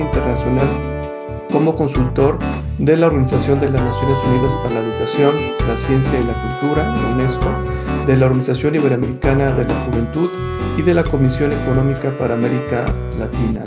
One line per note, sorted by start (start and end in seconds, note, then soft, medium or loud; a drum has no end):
0.00 0.12 B1 medium
0.00 2.37 F#3 medium
0.00 2.37 A3 medium
0.00 2.37 D4 medium
0.00 0.17 E4 loud
0.00 2.37 A4 medium
0.13 0.57 C2 loud
0.13 0.27 D3 medium
0.13 1.96 D4 medium
0.13 kick loud
0.13 cross-stick loud
0.13 closed hi-hat medium
0.37 0.47 D2 medium
0.37 0.47 A2 medium
0.37 muted clean electric guitar stroke soft
0.37 closed hi-hat medium
0.58 1.03 D2 medium
0.58 0.73 D3 medium
0.58 0.70 F#3 medium
0.58 0.74 A3 medium
0.58 0.70 C4 medium
0.58 0.75 C4 medium
0.58 0.70 D4 medium
0.58 0.75 F#4 loud
0.58 closed hi-hat medium
0.82 0.92 C4 medium
0.82 0.93 D4 medium
0.82 closed hi-hat medium
1.03 closed hi-hat loud
1.29 1.39 D2 medium
1.29 1.38 A2 medium
1.49 1.61 F#3 medium
1.49 1.66 A3 medium
1.49 1.61 C4 medium
1.49 1.66 C4 medium
1.49 1.61 D4 medium
1.49 1.67 F#4 loud
1.49 closed hi-hat medium
1.74 1.84 D2 medium
1.74 1.84 A2 medium
1.95 2.39 A1 loud
1.95 2.09 E3 medium
1.95 kick loud
1.95 cross-stick loud
1.95 closed hi-hat loud
2.19 2.29 D2 medium
2.19 2.29 A2 medium
2.19 2.32 E3 medium
2.19 closed hi-hat medium
2.40 2.85 D2 medium
2.40 2.55 D3 medium
2.40 2.52 F#3 medium
2.40 2.56 A3 medium
2.40 2.52 C4 medium
2.40 2.57 C4 medium
2.40 2.52 D4 medium
2.40 2.57 F#4 medium
2.40 open hi-hat medium
2.65 2.75 D2 medium
2.65 2.75 A2 medium
2.86 6.01 E3 medium
2.86 6.01 G3 medium
2.86 6.00 D4 medium
2.86 6.01 G4 medium
2.86 closed hi-hat loud
3.10 3.31 E1 medium
3.10 3.20 E2 medium
3.10 3.20 B2 medium
3.10 closed hi-hat soft
3.31 3.76 F#1 medium
3.31 3.46 A2 medium
3.31 3.43 G3 medium
3.31 3.47 B3 medium
3.31 3.43 D4 medium
3.31 3.48 D4 loud
3.31 3.43 E4 medium
3.31 3.48 G4 medium
3.31 closed hi-hat medium
3.56 3.68 B2 medium
3.56 closed hi-hat medium
3.77 4.21 G1 medium
3.77 3.91 D3 medium
3.77 4.65 B4 loud
3.77 kick loud
3.77 cross-stick loud
3.77 closed hi-hat medium
4.01 4.11 E2 medium
4.01 4.11 B2 medium
4.01 muted clean electric guitar stroke soft
4.01 closed hi-hat medium
4.22 4.67 A1 medium
4.22 4.37 D3 medium
4.22 4.34 G3 medium
4.22 4.38 B3 medium
4.22 4.34 D4 medium
4.22 4.39 D4 medium
4.22 4.34 E4 medium
4.22 4.39 G4 loud
4.22 cross-stick medium
4.22 closed hi-hat medium
4.47 4.57 D4 medium
4.47 4.57 E4 medium
4.47 kick medium
4.47 closed hi-hat medium
4.68 5.63 A4 loud
4.68 closed hi-hat loud
4.92 5.02 E2 medium
4.92 5.02 B2 medium
5.13 5.25 G3 medium
5.13 5.29 B3 medium
5.13 5.25 D4 medium
5.13 5.30 D4 medium
5.13 5.25 E4 medium
5.13 5.30 G4 medium
5.13 cross-stick medium
5.13 closed hi-hat medium
5.37 5.48 E2 medium
5.37 5.48 B2 medium
5.37 5.50 B3 medium
5.37 5.49 D4 medium
5.37 5.49 G4 medium
5.59 6.03 B1 medium
5.59 5.73 E3 medium
5.59 6.09 G4 medium
5.59 kick loud
5.59 cross-stick loud
5.59 closed hi-hat loud
5.83 5.93 E2 medium
5.83 5.93 B2 medium
5.83 5.96 E3 medium
5.83 closed hi-hat soft
6.04 6.49 C2 medium
6.04 6.19 D3 medium
6.04 6.16 G3 medium
6.04 6.20 B3 medium
6.04 6.21 D4 loud
6.04 6.16 D4 medium
6.04 6.16 E4 medium
6.04 8.79 F#4 loud
6.04 6.21 G4 medium
6.04 open hi-hat medium
6.29 6.39 E2 medium
6.29 6.39 B2 medium
6.51 9.65 D3 medium
6.51 9.65 F#3 medium
6.51 9.65 C4 medium
6.51 9.65 F#4 medium
6.51 closed hi-hat loud
6.74 6.84 D2 medium
6.74 6.96 D2 loud
6.74 6.84 A2 medium
6.74 closed hi-hat medium
6.95 7.40 B1 medium
6.95 7.10 A2 medium
6.95 7.07 F#3 medium
6.95 7.11 A3 medium
6.95 7.11 C4 medium
6.95 7.07 C4 medium
6.95 7.07 D4 medium
6.95 7.12 F#4 medium
6.95 closed hi-hat medium
7.19 7.32 B2 medium
7.19 closed hi-hat medium
7.41 7.85 C2 loud
7.41 7.55 C3 loud
7.41 kick loud
7.41 cross-stick loud
7.41 closed hi-hat medium
7.65 7.75 D2 medium
7.65 7.75 A2 medium
7.65 muted clean electric guitar stroke soft
7.65 closed hi-hat medium
7.86 8.31 D2 medium
7.86 8.01 D3 medium
7.86 7.98 F#3 medium
7.86 8.02 A3 medium
7.86 7.98 C4 medium
7.86 8.03 C4 medium
7.86 7.98 D4 medium
7.86 8.03 F#4 loud
7.86 closed hi-hat medium
8.10 8.20 C4 medium
8.10 8.21 D4 medium
8.10 closed hi-hat medium
8.33 snare medium
8.55 8.66 D2 medium
8.55 8.66 A2 medium
8.76 8.88 F#3 medium
8.76 8.93 A3 medium
8.76 8.88 C4 medium
8.76 8.93 C4 medium
8.76 8.89 D4 medium
8.76 8.94 F#4 loud
8.76 snare medium
9.02 9.12 D2 medium
9.02 9.12 A2 medium
9.02 snare medium
9.24 9.67 A1 loud
9.24 9.37 C3 medium
9.24 10.11 E3 medium
9.24 kick loud
9.24 snare loud
9.47 9.57 D2 medium
9.47 9.57 A2 medium
9.47 9.60 B2 medium
9.68 10.13 D2 medium
9.68 9.83 C3 medium
9.68 9.79 F#3 medium
9.68 9.84 A3 medium
9.68 9.79 C4 medium
9.68 9.85 C4 medium
9.68 9.79 D4 medium
9.68 9.85 F#4 medium
9.68 snare loud
9.92 10.02 D2 medium
9.92 10.02 A2 medium
9.92 snare medium
10.14 11.02 F#3 loud
10.14 crash medium
10.38 10.59 E1 medium
10.38 10.48 E2 medium
10.38 10.48 B2 medium
10.38 closed hi-hat soft
10.59 11.04 F#1 medium
10.59 10.70 G3 medium
10.59 10.75 B3 medium
10.59 10.70 D4 medium
10.59 10.75 D4 loud
10.59 10.70 E4 medium
10.59 10.76 G4 medium
10.59 closed hi-hat medium
10.84 closed hi-hat medium
11.05 11.49 G1 medium
11.05 12.00 E3 medium
11.05 kick loud
11.05 cross-stick loud
11.05 closed hi-hat medium
11.28 11.39 E2 medium
11.28 11.39 B2 medium
11.28 muted clean electric guitar stroke soft
11.28 closed hi-hat medium
11.50 11.95 A1 medium
11.50 11.62 G3 medium
11.50 11.66 B3 medium
11.50 11.62 D4 medium
11.50 11.67 D4 medium
11.50 11.62 E4 medium
11.50 11.67 G4 medium
11.50 cross-stick medium
11.50 closed hi-hat medium
11.75 11.85 D4 medium
11.75 11.85 E4 medium
11.75 kick medium
11.75 closed hi-hat medium
11.95 12.91 D3 loud
11.95 closed hi-hat medium
12.20 12.30 E2 medium
12.20 12.30 B2 medium
12.42 12.53 G3 medium
12.42 12.57 B3 medium
12.42 12.53 D4 medium
12.42 12.58 D4 medium
12.42 12.53 E4 medium
12.42 12.58 G4 medium
12.42 closed hi-hat medium
12.66 12.76 E2 medium
12.66 12.76 B2 medium
12.87 13.31 B1 medium
12.87 13.54 B2 medium
12.87 kick loud
12.87 cross-stick loud
12.87 closed hi-hat loud
13.11 13.21 E2 medium
13.11 13.21 B2 medium
13.11 closed hi-hat soft
13.33 13.56 C2 medium
13.33 13.44 G3 medium
13.33 13.48 B3 medium
13.33 13.44 D4 medium
13.33 13.49 D4 medium
13.33 13.44 E4 medium
13.33 13.49 G4 loud
13.33 open hi-hat medium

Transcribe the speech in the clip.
internacional como consultor de la Organización de las Naciones Unidas para la Educación, la Ciencia y la Cultura, la UNESCO, de la Organización Iberoamericana de la Juventud y de la Comisión Económica para América Latina,